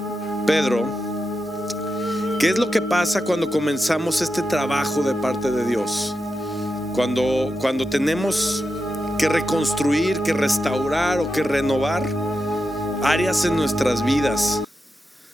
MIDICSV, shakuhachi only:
0, 0, Header, 1, 2, 480
1, 0, Start_track
1, 0, Tempo, 1224490
1, 1529, Time_signature, 4, 2, 24, 8
1, 5741, End_track
2, 0, Start_track
2, 0, Title_t, "Shakuhachi"
2, 0, Program_c, 0, 77
2, 0, Note_on_c, 0, 68, 106
2, 73, Note_off_c, 0, 68, 0
2, 76, Note_on_c, 0, 68, 94
2, 570, Note_on_c, 0, 69, 102
2, 576, Note_off_c, 0, 68, 0
2, 1424, Note_off_c, 0, 69, 0
2, 1533, Note_on_c, 0, 68, 104
2, 2236, Note_off_c, 0, 68, 0
2, 2257, Note_on_c, 0, 68, 91
2, 2477, Note_off_c, 0, 68, 0
2, 2496, Note_on_c, 0, 68, 83
2, 2957, Note_off_c, 0, 68, 0
2, 3219, Note_on_c, 0, 69, 109
2, 3453, Note_on_c, 0, 68, 112
2, 3459, Note_off_c, 0, 69, 0
2, 3929, Note_off_c, 0, 68, 0
2, 3931, Note_on_c, 0, 69, 99
2, 3951, Note_on_c, 0, 68, 107
2, 3955, Note_off_c, 0, 69, 0
2, 4395, Note_off_c, 0, 68, 0
2, 4413, Note_on_c, 0, 67, 95
2, 4472, Note_off_c, 0, 67, 0
2, 4472, Note_on_c, 0, 68, 95
2, 5741, Note_off_c, 0, 68, 0
2, 5741, End_track
0, 0, End_of_file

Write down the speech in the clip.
Pedro, qué es lo que pasa cuando comenzamos este trabajo de parte de Dios. Cuando, cuando tenemos que reconstruir, que restaurar o que renovar áreas en nuestras vidas.